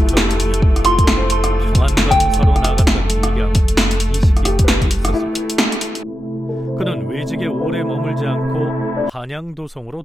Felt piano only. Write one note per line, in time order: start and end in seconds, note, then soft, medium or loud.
0.00 1.30 E4 medium
0.00 0.83 F4 medium
0.00 0.12 G4 medium
0.00 0.17 A4 medium
0.00 0.77 B4 medium
0.14 1.45 G4 medium
0.85 2.20 F4 medium
1.04 2.35 A4 medium
1.17 2.47 C5 medium
4.46 5.81 G4 medium
4.64 5.96 B4 medium
5.13 6.22 E4 medium
6.49 7.84 A4 medium
6.67 7.99 C5 soft
6.81 8.11 D5 soft
7.61 8.97 B4 medium
8.97 9.10 D4 medium